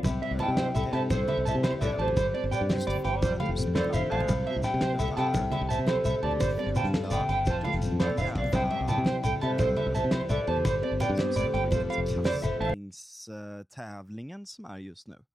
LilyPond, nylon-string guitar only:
\new Staff \with { instrumentName = "Nylon-string guitar" } { \time 12/8 \key c \major \tempo 4. = 113 << { <c' a'>4 e'8 g'8 a'8 g'4. e'8 g'8 a'8 g'8 | r4 g'8 g'8 g'8 g'8 r4 c'8 f'8 a'8 f'8 | r4 c'8 g'8 a'8 g'4. c'8 g'8 a'4 | r4 g'8 a'16 c''16 c''8 c''8 r4 c'2~ |
c'4 e'8 g'8 a'8 g'4. e'8 g'8 a'8 g'8 | r4 g'2 <a c' f' a'>4 c'8 f'8 a'8 f'8 | } \\ { c8 g2~ g8 c8 g2~ g8 | g8 c'2~ c'8 f8 a2~ a8 | c8 g2~ g8 c8 g2~ g8 | g8 c'2~ c'8 f8 a4 f8 e8 d8 |
c8 g2. g2~ g8 | g8 c'4 b8 a8 g8 f8 a2~ a8 | } >> }